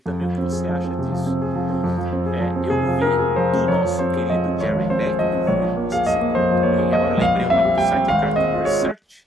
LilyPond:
<<
  \new Staff \with { instrumentName = "Grand piano" } { \time 6/8 \key f \minor \tempo 4. = 68 r2. | r4. aes'8 bes'8 c''8 | des''8 c''8 ees''8 des''8 c''8 ees''8 | des''8. f''16 ees''8 c''8 des''8 ees''8 |
f''8 e''8 g''8 f''8 ees''8 des''8 | }
  \new Staff \with { instrumentName = "Grand piano" } { \time 6/8 \key f \minor f,16 f16 c'16 aes'16 f16 c'16 c16 f16 c'16 aes'16 f16 c'16 | f,16 f16 c'16 aes'16 f16 c'16 c16 f16 c'16 aes'16 f16 c'16 | f,16 f16 c'16 aes'16 f16 c'16 aes,,16 f16 c'16 aes'16 f16 c'16 | bes,,16 f16 bes16 aes'16 f16 bes16 f,16 f16 bes16 aes'16 f16 bes16 |
bes,,16 g16 c'16 g'16 g16 c'16 aes,,16 aes16 c'16 f'16 aes16 c'16 | }
>>